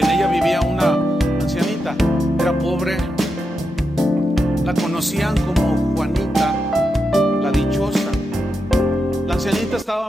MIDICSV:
0, 0, Header, 1, 8, 480
1, 0, Start_track
1, 0, Key_signature, 0, "major"
1, 0, Tempo, 791557
1, 1453, Time_signature, 4, 2, 24, 8
1, 5955, End_track
2, 0, Start_track
2, 0, Title_t, "Grand piano"
2, 0, Program_c, 0, 0
2, 10, Note_on_c, 0, 79, 82
2, 251, Note_on_c, 0, 76, 77
2, 259, Note_off_c, 0, 79, 0
2, 492, Note_on_c, 0, 74, 82
2, 499, Note_off_c, 0, 76, 0
2, 1451, Note_on_c, 0, 72, 65
2, 1481, Note_off_c, 0, 74, 0
2, 2387, Note_off_c, 0, 72, 0
2, 3849, Note_on_c, 0, 79, 81
2, 4079, Note_on_c, 0, 76, 79
2, 4098, Note_off_c, 0, 79, 0
2, 4322, Note_on_c, 0, 74, 83
2, 4333, Note_off_c, 0, 76, 0
2, 5281, Note_on_c, 0, 72, 62
2, 5317, Note_off_c, 0, 74, 0
2, 5955, Note_off_c, 0, 72, 0
2, 5955, End_track
3, 0, Start_track
3, 0, Title_t, "Clean electric guitar"
3, 0, Program_c, 1, 27
3, 129, Note_on_c, 1, 71, 61
3, 134, Note_on_c, 1, 67, 54
3, 137, Note_on_c, 1, 64, 46
3, 140, Note_on_c, 1, 59, 52
3, 241, Note_off_c, 1, 59, 0
3, 247, Note_off_c, 1, 64, 0
3, 249, Note_off_c, 1, 71, 0
3, 250, Note_off_c, 1, 67, 0
3, 729, Note_on_c, 1, 59, 60
3, 736, Note_on_c, 1, 64, 62
3, 738, Note_on_c, 1, 67, 67
3, 742, Note_on_c, 1, 71, 74
3, 846, Note_off_c, 1, 71, 0
3, 849, Note_off_c, 1, 67, 0
3, 851, Note_off_c, 1, 59, 0
3, 853, Note_off_c, 1, 64, 0
3, 1208, Note_on_c, 1, 57, 63
3, 1212, Note_on_c, 1, 62, 70
3, 1216, Note_on_c, 1, 65, 71
3, 1219, Note_on_c, 1, 72, 80
3, 1320, Note_off_c, 1, 72, 0
3, 1326, Note_off_c, 1, 65, 0
3, 1329, Note_off_c, 1, 62, 0
3, 1331, Note_off_c, 1, 57, 0
3, 1450, Note_on_c, 1, 57, 64
3, 1452, Note_on_c, 1, 62, 70
3, 1457, Note_on_c, 1, 65, 72
3, 1459, Note_on_c, 1, 72, 69
3, 1571, Note_off_c, 1, 57, 0
3, 1572, Note_off_c, 1, 62, 0
3, 1575, Note_off_c, 1, 65, 0
3, 1576, Note_off_c, 1, 72, 0
3, 1807, Note_on_c, 1, 72, 47
3, 1812, Note_on_c, 1, 65, 44
3, 1815, Note_on_c, 1, 62, 43
3, 1819, Note_on_c, 1, 57, 39
3, 1904, Note_off_c, 1, 72, 0
3, 1906, Note_off_c, 1, 65, 0
3, 1908, Note_off_c, 1, 62, 0
3, 1910, Note_off_c, 1, 57, 0
3, 2046, Note_on_c, 1, 72, 65
3, 2050, Note_on_c, 1, 65, 58
3, 2053, Note_on_c, 1, 62, 51
3, 2056, Note_on_c, 1, 57, 54
3, 2162, Note_off_c, 1, 57, 0
3, 2166, Note_off_c, 1, 62, 0
3, 2168, Note_off_c, 1, 65, 0
3, 2170, Note_off_c, 1, 72, 0
3, 2648, Note_on_c, 1, 57, 60
3, 2651, Note_on_c, 1, 62, 63
3, 2654, Note_on_c, 1, 65, 62
3, 2658, Note_on_c, 1, 72, 64
3, 2762, Note_off_c, 1, 72, 0
3, 2766, Note_off_c, 1, 65, 0
3, 2769, Note_off_c, 1, 62, 0
3, 2770, Note_off_c, 1, 57, 0
3, 3129, Note_on_c, 1, 57, 49
3, 3135, Note_on_c, 1, 62, 51
3, 3140, Note_on_c, 1, 65, 54
3, 3142, Note_on_c, 1, 74, 57
3, 3225, Note_off_c, 1, 57, 0
3, 3228, Note_off_c, 1, 62, 0
3, 3230, Note_off_c, 1, 65, 0
3, 3231, Note_off_c, 1, 74, 0
3, 3250, Note_on_c, 1, 72, 51
3, 3254, Note_on_c, 1, 65, 48
3, 3258, Note_on_c, 1, 62, 47
3, 3262, Note_on_c, 1, 57, 38
3, 3345, Note_off_c, 1, 72, 0
3, 3347, Note_off_c, 1, 65, 0
3, 3349, Note_off_c, 1, 62, 0
3, 3351, Note_off_c, 1, 57, 0
3, 3372, Note_on_c, 1, 58, 64
3, 3374, Note_on_c, 1, 64, 60
3, 3379, Note_on_c, 1, 67, 74
3, 3381, Note_on_c, 1, 72, 68
3, 3492, Note_off_c, 1, 58, 0
3, 3493, Note_off_c, 1, 64, 0
3, 3496, Note_off_c, 1, 67, 0
3, 3497, Note_off_c, 1, 72, 0
3, 3727, Note_on_c, 1, 72, 50
3, 3733, Note_on_c, 1, 67, 43
3, 3737, Note_on_c, 1, 64, 42
3, 3739, Note_on_c, 1, 58, 43
3, 3824, Note_off_c, 1, 72, 0
3, 3827, Note_off_c, 1, 67, 0
3, 3829, Note_off_c, 1, 64, 0
3, 3830, Note_off_c, 1, 58, 0
3, 3966, Note_on_c, 1, 72, 60
3, 3970, Note_on_c, 1, 67, 65
3, 3974, Note_on_c, 1, 64, 50
3, 3977, Note_on_c, 1, 58, 53
3, 4081, Note_off_c, 1, 58, 0
3, 4083, Note_off_c, 1, 64, 0
3, 4086, Note_off_c, 1, 67, 0
3, 4086, Note_off_c, 1, 72, 0
3, 4565, Note_on_c, 1, 58, 62
3, 4568, Note_on_c, 1, 64, 61
3, 4572, Note_on_c, 1, 67, 65
3, 4575, Note_on_c, 1, 72, 62
3, 4676, Note_off_c, 1, 72, 0
3, 4681, Note_off_c, 1, 67, 0
3, 4683, Note_off_c, 1, 64, 0
3, 4689, Note_off_c, 1, 58, 0
3, 5045, Note_on_c, 1, 58, 58
3, 5050, Note_on_c, 1, 64, 70
3, 5054, Note_on_c, 1, 67, 72
3, 5056, Note_on_c, 1, 72, 73
3, 5161, Note_off_c, 1, 72, 0
3, 5166, Note_off_c, 1, 67, 0
3, 5167, Note_off_c, 1, 64, 0
3, 5169, Note_off_c, 1, 58, 0
3, 5285, Note_on_c, 1, 57, 62
3, 5288, Note_on_c, 1, 62, 68
3, 5291, Note_on_c, 1, 65, 73
3, 5294, Note_on_c, 1, 72, 75
3, 5409, Note_off_c, 1, 57, 0
3, 5411, Note_off_c, 1, 62, 0
3, 5412, Note_off_c, 1, 65, 0
3, 5414, Note_off_c, 1, 72, 0
3, 5643, Note_on_c, 1, 72, 52
3, 5649, Note_on_c, 1, 65, 45
3, 5652, Note_on_c, 1, 62, 42
3, 5657, Note_on_c, 1, 57, 35
3, 5742, Note_off_c, 1, 72, 0
3, 5745, Note_off_c, 1, 65, 0
3, 5747, Note_off_c, 1, 62, 0
3, 5749, Note_off_c, 1, 57, 0
3, 5887, Note_on_c, 1, 72, 67
3, 5891, Note_on_c, 1, 65, 62
3, 5894, Note_on_c, 1, 62, 56
3, 5898, Note_on_c, 1, 57, 57
3, 5955, Note_off_c, 1, 57, 0
3, 5955, Note_off_c, 1, 62, 0
3, 5955, Note_off_c, 1, 65, 0
3, 5955, Note_off_c, 1, 72, 0
3, 5955, End_track
4, 0, Start_track
4, 0, Title_t, "Tine electric piano"
4, 0, Program_c, 2, 4
4, 0, Control_c, 2, 64, 127
4, 0, Note_on_c, 2, 52, 71
4, 0, Note_on_c, 2, 55, 66
4, 0, Note_on_c, 2, 59, 68
4, 0, Note_on_c, 2, 62, 80
4, 185, Note_off_c, 2, 52, 0
4, 186, Note_off_c, 2, 55, 0
4, 187, Note_off_c, 2, 59, 0
4, 188, Note_off_c, 2, 62, 0
4, 490, Note_on_c, 2, 52, 62
4, 493, Note_on_c, 2, 55, 60
4, 496, Note_on_c, 2, 59, 62
4, 498, Note_on_c, 2, 62, 69
4, 1146, Note_off_c, 2, 52, 0
4, 1147, Note_off_c, 2, 55, 0
4, 1149, Note_off_c, 2, 59, 0
4, 1150, Note_off_c, 2, 62, 0
4, 1210, Note_on_c, 2, 53, 78
4, 1211, Note_on_c, 2, 57, 68
4, 1214, Note_on_c, 2, 60, 74
4, 1217, Note_on_c, 2, 64, 80
4, 1222, Control_c, 2, 64, 0
4, 1330, Control_c, 2, 64, 127
4, 1979, Note_off_c, 2, 53, 0
4, 1980, Note_off_c, 2, 57, 0
4, 1981, Note_off_c, 2, 60, 0
4, 1983, Note_off_c, 2, 64, 0
4, 2411, Note_on_c, 2, 53, 77
4, 2411, Note_on_c, 2, 57, 74
4, 2414, Note_on_c, 2, 60, 72
4, 2416, Note_on_c, 2, 62, 88
4, 3066, Note_off_c, 2, 53, 0
4, 3066, Note_off_c, 2, 57, 0
4, 3068, Note_off_c, 2, 60, 0
4, 3069, Note_off_c, 2, 62, 0
4, 3371, Note_on_c, 2, 55, 76
4, 3373, Note_on_c, 2, 58, 70
4, 3375, Note_on_c, 2, 62, 68
4, 3378, Note_on_c, 2, 64, 82
4, 3379, Control_c, 2, 64, 0
4, 3475, Control_c, 2, 64, 127
4, 4026, Note_off_c, 2, 55, 0
4, 4027, Note_off_c, 2, 58, 0
4, 4028, Note_off_c, 2, 62, 0
4, 4030, Note_off_c, 2, 64, 0
4, 4328, Note_on_c, 2, 55, 67
4, 4330, Note_on_c, 2, 58, 62
4, 4332, Note_on_c, 2, 62, 57
4, 4334, Note_on_c, 2, 67, 73
4, 4985, Note_off_c, 2, 55, 0
4, 4986, Note_off_c, 2, 58, 0
4, 4987, Note_off_c, 2, 62, 0
4, 4988, Note_off_c, 2, 67, 0
4, 5288, Note_on_c, 2, 57, 62
4, 5291, Note_on_c, 2, 60, 56
4, 5294, Note_on_c, 2, 62, 52
4, 5295, Note_on_c, 2, 66, 50
4, 5300, Control_c, 2, 64, 0
4, 5333, Note_off_c, 2, 66, 0
4, 5334, Note_on_c, 2, 67, 69
4, 5420, Control_c, 2, 64, 127
4, 5946, Note_off_c, 2, 57, 0
4, 5947, Note_off_c, 2, 60, 0
4, 5948, Note_off_c, 2, 62, 0
4, 5955, Note_off_c, 2, 67, 0
4, 5955, End_track
5, 0, Start_track
5, 0, Title_t, "Fingered electric bass"
5, 0, Program_c, 3, 33
5, 0, Note_on_c, 3, 36, 90
5, 229, Note_off_c, 3, 36, 0
5, 375, Note_on_c, 3, 35, 79
5, 475, Note_off_c, 3, 35, 0
5, 734, Note_on_c, 3, 36, 76
5, 934, Note_off_c, 3, 36, 0
5, 1213, Note_on_c, 3, 38, 85
5, 2015, Note_off_c, 3, 38, 0
5, 2299, Note_on_c, 3, 38, 85
5, 2396, Note_off_c, 3, 38, 0
5, 2657, Note_on_c, 3, 36, 78
5, 2855, Note_off_c, 3, 36, 0
5, 3135, Note_on_c, 3, 38, 88
5, 3334, Note_off_c, 3, 38, 0
5, 3375, Note_on_c, 3, 36, 90
5, 4069, Note_off_c, 3, 36, 0
5, 4217, Note_on_c, 3, 34, 86
5, 4315, Note_off_c, 3, 34, 0
5, 4578, Note_on_c, 3, 36, 77
5, 4776, Note_off_c, 3, 36, 0
5, 5060, Note_on_c, 3, 30, 76
5, 5257, Note_off_c, 3, 30, 0
5, 5295, Note_on_c, 3, 29, 89
5, 5955, Note_off_c, 3, 29, 0
5, 5955, End_track
6, 0, Start_track
6, 0, Title_t, "Muted clean electric guitar strokes"
6, 248, Note_on_c, 9, 29, 27
6, 309, Note_off_c, 9, 29, 0
6, 369, Note_on_c, 9, 29, 39
6, 430, Note_off_c, 9, 29, 0
6, 609, Note_on_c, 9, 29, 34
6, 670, Note_off_c, 9, 29, 0
6, 853, Note_on_c, 9, 29, 37
6, 914, Note_off_c, 9, 29, 0
6, 974, Note_on_c, 9, 29, 32
6, 1034, Note_off_c, 9, 29, 0
6, 1092, Note_on_c, 9, 29, 40
6, 1153, Note_off_c, 9, 29, 0
6, 1328, Note_on_c, 9, 29, 33
6, 1388, Note_off_c, 9, 29, 0
6, 1690, Note_on_c, 9, 29, 27
6, 1751, Note_off_c, 9, 29, 0
6, 1929, Note_on_c, 9, 29, 25
6, 1990, Note_off_c, 9, 29, 0
6, 2169, Note_on_c, 9, 29, 34
6, 2230, Note_off_c, 9, 29, 0
6, 2291, Note_on_c, 9, 29, 35
6, 2351, Note_off_c, 9, 29, 0
6, 2528, Note_on_c, 9, 29, 35
6, 2588, Note_off_c, 9, 29, 0
6, 2770, Note_on_c, 9, 29, 37
6, 2830, Note_off_c, 9, 29, 0
6, 2885, Note_on_c, 9, 29, 39
6, 2945, Note_off_c, 9, 29, 0
6, 3011, Note_on_c, 9, 29, 39
6, 3072, Note_off_c, 9, 29, 0
6, 3613, Note_on_c, 9, 29, 29
6, 3674, Note_off_c, 9, 29, 0
6, 3847, Note_on_c, 9, 29, 33
6, 3908, Note_off_c, 9, 29, 0
6, 4089, Note_on_c, 9, 29, 36
6, 4149, Note_off_c, 9, 29, 0
6, 4207, Note_on_c, 9, 29, 39
6, 4268, Note_off_c, 9, 29, 0
6, 4444, Note_on_c, 9, 29, 36
6, 4505, Note_off_c, 9, 29, 0
6, 4683, Note_on_c, 9, 29, 44
6, 4744, Note_off_c, 9, 29, 0
6, 4806, Note_on_c, 9, 29, 34
6, 4866, Note_off_c, 9, 29, 0
6, 4926, Note_on_c, 9, 29, 35
6, 4987, Note_off_c, 9, 29, 0
6, 5168, Note_on_c, 9, 29, 33
6, 5229, Note_off_c, 9, 29, 0
6, 5526, Note_on_c, 9, 29, 34
6, 5586, Note_off_c, 9, 29, 0
6, 5765, Note_on_c, 9, 29, 32
6, 5826, Note_off_c, 9, 29, 0
6, 5955, End_track
7, 0, Start_track
7, 0, Title_t, "Muted fingered electric bass strokes"
7, 256, Note_on_c, 9, 29, 44
7, 316, Note_off_c, 9, 29, 0
7, 613, Note_on_c, 9, 29, 38
7, 674, Note_off_c, 9, 29, 0
7, 2177, Note_on_c, 9, 29, 41
7, 2237, Note_off_c, 9, 29, 0
7, 2537, Note_on_c, 9, 29, 40
7, 2597, Note_off_c, 9, 29, 0
7, 4095, Note_on_c, 9, 29, 42
7, 4156, Note_off_c, 9, 29, 0
7, 4459, Note_on_c, 9, 29, 40
7, 4519, Note_off_c, 9, 29, 0
7, 5955, End_track
8, 0, Start_track
8, 0, Title_t, "Drums"
8, 11, Note_on_c, 9, 42, 88
8, 14, Note_on_c, 9, 62, 28
8, 17, Note_on_c, 9, 38, 108
8, 72, Note_off_c, 9, 42, 0
8, 74, Note_off_c, 9, 62, 0
8, 77, Note_off_c, 9, 38, 0
8, 131, Note_on_c, 9, 62, 29
8, 134, Note_on_c, 9, 42, 28
8, 191, Note_off_c, 9, 62, 0
8, 195, Note_off_c, 9, 42, 0
8, 252, Note_on_c, 9, 42, 55
8, 254, Note_on_c, 9, 63, 58
8, 254, Note_on_c, 9, 64, 53
8, 313, Note_off_c, 9, 42, 0
8, 314, Note_off_c, 9, 63, 0
8, 314, Note_off_c, 9, 64, 0
8, 367, Note_on_c, 9, 42, 37
8, 374, Note_on_c, 9, 36, 64
8, 428, Note_off_c, 9, 42, 0
8, 434, Note_off_c, 9, 36, 0
8, 486, Note_on_c, 9, 42, 89
8, 493, Note_on_c, 9, 62, 29
8, 493, Note_on_c, 9, 63, 64
8, 547, Note_off_c, 9, 42, 0
8, 554, Note_off_c, 9, 62, 0
8, 554, Note_off_c, 9, 63, 0
8, 615, Note_on_c, 9, 62, 28
8, 675, Note_off_c, 9, 62, 0
8, 732, Note_on_c, 9, 36, 78
8, 734, Note_on_c, 9, 42, 68
8, 793, Note_off_c, 9, 36, 0
8, 795, Note_off_c, 9, 42, 0
8, 852, Note_on_c, 9, 42, 51
8, 855, Note_on_c, 9, 63, 70
8, 912, Note_off_c, 9, 42, 0
8, 916, Note_off_c, 9, 63, 0
8, 965, Note_on_c, 9, 42, 66
8, 978, Note_on_c, 9, 38, 91
8, 1026, Note_off_c, 9, 42, 0
8, 1039, Note_off_c, 9, 38, 0
8, 1095, Note_on_c, 9, 63, 41
8, 1156, Note_off_c, 9, 63, 0
8, 1210, Note_on_c, 9, 42, 58
8, 1211, Note_on_c, 9, 36, 85
8, 1218, Note_on_c, 9, 64, 63
8, 1271, Note_off_c, 9, 42, 0
8, 1272, Note_off_c, 9, 36, 0
8, 1278, Note_off_c, 9, 64, 0
8, 1335, Note_on_c, 9, 42, 48
8, 1396, Note_off_c, 9, 42, 0
8, 1452, Note_on_c, 9, 42, 86
8, 1455, Note_on_c, 9, 62, 26
8, 1455, Note_on_c, 9, 64, 62
8, 1513, Note_off_c, 9, 42, 0
8, 1516, Note_off_c, 9, 62, 0
8, 1516, Note_off_c, 9, 64, 0
8, 1576, Note_on_c, 9, 62, 27
8, 1577, Note_on_c, 9, 42, 30
8, 1637, Note_off_c, 9, 62, 0
8, 1638, Note_off_c, 9, 42, 0
8, 1694, Note_on_c, 9, 42, 58
8, 1754, Note_off_c, 9, 42, 0
8, 1814, Note_on_c, 9, 36, 60
8, 1814, Note_on_c, 9, 42, 39
8, 1818, Note_on_c, 9, 63, 62
8, 1875, Note_off_c, 9, 36, 0
8, 1875, Note_off_c, 9, 42, 0
8, 1879, Note_off_c, 9, 63, 0
8, 1929, Note_on_c, 9, 42, 98
8, 1934, Note_on_c, 9, 62, 29
8, 1935, Note_on_c, 9, 38, 110
8, 1990, Note_off_c, 9, 42, 0
8, 1995, Note_off_c, 9, 38, 0
8, 1995, Note_off_c, 9, 62, 0
8, 2054, Note_on_c, 9, 42, 31
8, 2115, Note_off_c, 9, 42, 0
8, 2172, Note_on_c, 9, 63, 58
8, 2172, Note_on_c, 9, 64, 59
8, 2173, Note_on_c, 9, 42, 61
8, 2233, Note_off_c, 9, 63, 0
8, 2233, Note_off_c, 9, 64, 0
8, 2234, Note_off_c, 9, 42, 0
8, 2291, Note_on_c, 9, 42, 39
8, 2295, Note_on_c, 9, 36, 64
8, 2352, Note_off_c, 9, 42, 0
8, 2356, Note_off_c, 9, 36, 0
8, 2410, Note_on_c, 9, 63, 66
8, 2411, Note_on_c, 9, 42, 88
8, 2471, Note_off_c, 9, 63, 0
8, 2472, Note_off_c, 9, 42, 0
8, 2534, Note_on_c, 9, 62, 27
8, 2594, Note_off_c, 9, 62, 0
8, 2654, Note_on_c, 9, 36, 80
8, 2656, Note_on_c, 9, 42, 64
8, 2714, Note_off_c, 9, 36, 0
8, 2717, Note_off_c, 9, 42, 0
8, 2772, Note_on_c, 9, 42, 54
8, 2775, Note_on_c, 9, 63, 72
8, 2832, Note_off_c, 9, 42, 0
8, 2835, Note_off_c, 9, 63, 0
8, 2884, Note_on_c, 9, 42, 68
8, 2897, Note_on_c, 9, 38, 87
8, 2945, Note_off_c, 9, 42, 0
8, 2958, Note_off_c, 9, 38, 0
8, 3013, Note_on_c, 9, 42, 26
8, 3020, Note_on_c, 9, 62, 28
8, 3020, Note_on_c, 9, 63, 44
8, 3074, Note_off_c, 9, 42, 0
8, 3081, Note_off_c, 9, 62, 0
8, 3081, Note_off_c, 9, 63, 0
8, 3131, Note_on_c, 9, 42, 61
8, 3141, Note_on_c, 9, 64, 57
8, 3191, Note_off_c, 9, 42, 0
8, 3201, Note_off_c, 9, 64, 0
8, 3254, Note_on_c, 9, 36, 81
8, 3258, Note_on_c, 9, 38, 33
8, 3258, Note_on_c, 9, 42, 50
8, 3315, Note_off_c, 9, 36, 0
8, 3318, Note_off_c, 9, 42, 0
8, 3319, Note_off_c, 9, 38, 0
8, 3373, Note_on_c, 9, 36, 90
8, 3374, Note_on_c, 9, 42, 88
8, 3379, Note_on_c, 9, 62, 30
8, 3379, Note_on_c, 9, 64, 59
8, 3434, Note_off_c, 9, 36, 0
8, 3435, Note_off_c, 9, 42, 0
8, 3440, Note_off_c, 9, 62, 0
8, 3440, Note_off_c, 9, 64, 0
8, 3496, Note_on_c, 9, 62, 31
8, 3498, Note_on_c, 9, 42, 31
8, 3557, Note_off_c, 9, 62, 0
8, 3559, Note_off_c, 9, 42, 0
8, 3619, Note_on_c, 9, 42, 59
8, 3680, Note_off_c, 9, 42, 0
8, 3732, Note_on_c, 9, 63, 59
8, 3736, Note_on_c, 9, 36, 67
8, 3739, Note_on_c, 9, 42, 40
8, 3793, Note_off_c, 9, 63, 0
8, 3797, Note_off_c, 9, 36, 0
8, 3799, Note_off_c, 9, 42, 0
8, 3853, Note_on_c, 9, 42, 98
8, 3856, Note_on_c, 9, 62, 27
8, 3859, Note_on_c, 9, 38, 102
8, 3914, Note_off_c, 9, 42, 0
8, 3917, Note_off_c, 9, 62, 0
8, 3919, Note_off_c, 9, 38, 0
8, 4095, Note_on_c, 9, 42, 59
8, 4098, Note_on_c, 9, 63, 59
8, 4098, Note_on_c, 9, 64, 58
8, 4156, Note_off_c, 9, 42, 0
8, 4159, Note_off_c, 9, 63, 0
8, 4159, Note_off_c, 9, 64, 0
8, 4211, Note_on_c, 9, 42, 36
8, 4216, Note_on_c, 9, 36, 64
8, 4271, Note_off_c, 9, 42, 0
8, 4277, Note_off_c, 9, 36, 0
8, 4331, Note_on_c, 9, 42, 84
8, 4334, Note_on_c, 9, 62, 28
8, 4334, Note_on_c, 9, 63, 70
8, 4392, Note_off_c, 9, 42, 0
8, 4395, Note_off_c, 9, 62, 0
8, 4395, Note_off_c, 9, 63, 0
8, 4461, Note_on_c, 9, 62, 28
8, 4522, Note_off_c, 9, 62, 0
8, 4574, Note_on_c, 9, 36, 80
8, 4577, Note_on_c, 9, 42, 68
8, 4635, Note_off_c, 9, 36, 0
8, 4638, Note_off_c, 9, 42, 0
8, 4694, Note_on_c, 9, 63, 70
8, 4696, Note_on_c, 9, 42, 53
8, 4755, Note_off_c, 9, 63, 0
8, 4757, Note_off_c, 9, 42, 0
8, 4809, Note_on_c, 9, 42, 69
8, 4820, Note_on_c, 9, 62, 32
8, 4822, Note_on_c, 9, 38, 93
8, 4870, Note_off_c, 9, 42, 0
8, 4881, Note_off_c, 9, 62, 0
8, 4882, Note_off_c, 9, 38, 0
8, 4932, Note_on_c, 9, 42, 27
8, 4933, Note_on_c, 9, 36, 72
8, 4939, Note_on_c, 9, 62, 27
8, 4939, Note_on_c, 9, 63, 42
8, 4993, Note_off_c, 9, 42, 0
8, 4994, Note_off_c, 9, 36, 0
8, 4999, Note_off_c, 9, 62, 0
8, 4999, Note_off_c, 9, 63, 0
8, 5055, Note_on_c, 9, 42, 61
8, 5059, Note_on_c, 9, 64, 64
8, 5115, Note_off_c, 9, 42, 0
8, 5120, Note_off_c, 9, 64, 0
8, 5177, Note_on_c, 9, 42, 46
8, 5238, Note_off_c, 9, 42, 0
8, 5294, Note_on_c, 9, 36, 100
8, 5294, Note_on_c, 9, 42, 81
8, 5298, Note_on_c, 9, 62, 29
8, 5298, Note_on_c, 9, 64, 64
8, 5354, Note_off_c, 9, 36, 0
8, 5355, Note_off_c, 9, 42, 0
8, 5358, Note_off_c, 9, 62, 0
8, 5358, Note_off_c, 9, 64, 0
8, 5418, Note_on_c, 9, 62, 32
8, 5479, Note_off_c, 9, 62, 0
8, 5538, Note_on_c, 9, 42, 57
8, 5598, Note_off_c, 9, 42, 0
8, 5656, Note_on_c, 9, 36, 67
8, 5657, Note_on_c, 9, 42, 45
8, 5661, Note_on_c, 9, 63, 58
8, 5716, Note_off_c, 9, 36, 0
8, 5718, Note_off_c, 9, 42, 0
8, 5722, Note_off_c, 9, 63, 0
8, 5771, Note_on_c, 9, 42, 94
8, 5777, Note_on_c, 9, 38, 99
8, 5832, Note_off_c, 9, 42, 0
8, 5838, Note_off_c, 9, 38, 0
8, 5896, Note_on_c, 9, 62, 31
8, 5955, Note_off_c, 9, 62, 0
8, 5955, End_track
0, 0, End_of_file